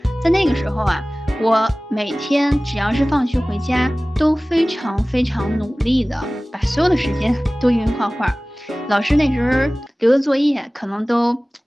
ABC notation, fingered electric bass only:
X:1
M:4/4
L:1/16
Q:"Swing 16ths" 1/4=73
K:B
V:1 name="Fingered electric bass" clef=bass
B,,,2 C,,4 z6 B,,,2 B,,, z | E,,2 D,,4 z2 B,,, C,, D,, z G,,,2 z2 | B,,,2 C,,4 z6 B,,,2 B,,, z |]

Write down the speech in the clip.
在那个时候啊。我每天只要是放学回家，都非常非常努力的把所有的时间 都用于画画。老师那时候留的作业，可能都